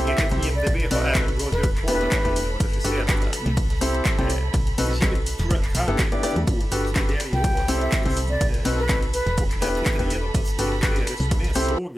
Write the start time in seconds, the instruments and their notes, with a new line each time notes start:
Already playing: fm bass C2, grand piano C4 E4 G4 A4 C5, violin section A4 B5
0.07 flute E5, closed hi-hat
0.18 kick, snare, clap, closed hi-hat, ride, shaker
0.31 fm bass C2, grand piano C4 E4 G4 A4 C5, snare, closed hi-hat
0.43 open hi-hat, shaker
0.56 flute D5
0.67 fm bass B1, kick, closed hi-hat, ride, shaker
0.80 closed hi-hat
0.91 fm bass B1, grand piano C4 D#4 F#4 A4 B4, flute D#5, open hi-hat
1.04 snare
1.15 grand piano C4 D#4 F#4 A4 B4, kick, snare, clap, closed hi-hat, ride, shaker
1.28 closed hi-hat
1.39 open hi-hat, shaker
1.52 fm bass E1, flute B4, snare, closed hi-hat
1.63 kick, closed hi-hat, ride, shaker
1.76 clap, closed hi-hat
1.88 grand piano B3 D4 E4 G4 B4, flute B4, open hi-hat, shaker
2.01 snare, closed hi-hat
2.12 kick, snare, clap, closed hi-hat, ride, shaker
2.25 fm bass E1, grand piano B3 D4 E4 G4 B4, closed hi-hat
2.36 open hi-hat, shaker
2.60 fm bass G1, kick, closed hi-hat, ride, shaker
2.73 closed hi-hat
2.84 fm bass G1, grand piano D4 F#4 G4 A4 B4, open hi-hat, shaker
2.98 snare
3.09 grand piano D4 F#4 G4 A4 B4, kick, snare, clap, closed hi-hat, ride, shaker
3.22 snare, closed hi-hat
3.33 finger snap, open hi-hat, shaker
3.46 fm bass C2, snare, closed hi-hat
3.57 kick, closed hi-hat, ride, shaker
3.70 snare, closed hi-hat
3.81 grand piano C4 E4 G4 A4 C5, open hi-hat, shaker
3.94 closed hi-hat
4.05 kick, snare, clap, closed hi-hat, ride, shaker
4.18 fm bass C2, grand piano C4 E4 G4 A4 C5, snare, closed hi-hat
4.30 open hi-hat, shaker
4.54 fm bass B1, kick, closed hi-hat, ride, shaker
4.67 closed hi-hat
4.78 fm bass B1, grand piano C4 D#4 F#4 A4 B4, open hi-hat
4.91 snare
5.02 grand piano C4 D#4 F#4 A4 B4, kick, snare, clap, closed hi-hat, ride, shaker
5.15 closed hi-hat
5.26 open hi-hat, shaker
5.39 fm bass E1, snare, closed hi-hat
5.51 kick, closed hi-hat, ride, shaker
5.64 clap, closed hi-hat
5.75 fm bass B1, open hi-hat, shaker
5.88 fm bass G1, grand piano B3 D4 E4 G4 A4, snare, closed hi-hat
5.99 kick, snare, clap, closed hi-hat, ride, shaker
6.12 grand piano B3 D4 E4 G4 D5, closed hi-hat
6.23 grand piano B3 D4 E4 G4 D5, open hi-hat, shaker
6.36 fm bass E2, closed hi-hat
6.47 fm bass G1, violin section A4 B5, kick, closed hi-hat, ride, shaker
6.61 closed hi-hat
6.72 fm bass G1, grand piano D4 F#4 G4 A4 B4, open hi-hat, shaker
6.85 snare
6.96 grand piano D4 F#4 G4 A4 B4, kick, snare, clap, closed hi-hat, ride, shaker
7.09 snare, closed hi-hat
7.20 finger snap, open hi-hat, shaker
7.33 fm bass C2, flute G5, snare, closed hi-hat
7.44 kick, closed hi-hat, ride, shaker
7.57 snare, closed hi-hat
7.68 grand piano C4 E4 G4 A4 C5, open hi-hat, shaker
7.81 flute E5, closed hi-hat
7.92 kick, snare, clap, closed hi-hat, ride, shaker
8.06 fm bass C2, grand piano C4 E4 G4 A4 C5, snare, closed hi-hat
8.17 open hi-hat, shaker
8.30 flute D5
8.41 fm bass B1, kick, closed hi-hat, ride, shaker
8.54 closed hi-hat
8.65 fm bass B1, grand piano C4 D#4 F#4 A4 B4, open hi-hat
8.78 flute B4, snare
8.89 grand piano C4 D#4 F#4 A4 B4, kick, snare, clap, closed hi-hat, ride, shaker
9.02 closed hi-hat
9.13 flute B4, open hi-hat, shaker
9.26 fm bass E1, snare, closed hi-hat
9.38 kick, closed hi-hat, ride, shaker
9.51 clap, closed hi-hat
9.62 grand piano B3 D4 E4 G4 B4, open hi-hat, shaker
9.75 snare, closed hi-hat
9.86 kick, snare, clap, closed hi-hat, ride, shaker
9.99 fm bass E1, grand piano B3 D4 E4 G4 B4, closed hi-hat
10.10 open hi-hat, shaker
10.34 fm bass G1, kick, closed hi-hat, ride, shaker
10.48 closed hi-hat
10.59 fm bass G1, grand piano D4 F#4 G4 A4 B4, open hi-hat, shaker
10.72 snare
10.83 grand piano D4 F#4 G4 A4 B4, kick, snare, clap, closed hi-hat, ride, shaker
10.96 snare, closed hi-hat
11.07 finger snap, open hi-hat, shaker
11.20 fm bass C2, snare, closed hi-hat
11.31 kick, closed hi-hat, ride, shaker
11.44 snare, closed hi-hat
11.55 grand piano C4 E4 G4 A4 C5, open hi-hat, shaker
11.69 closed hi-hat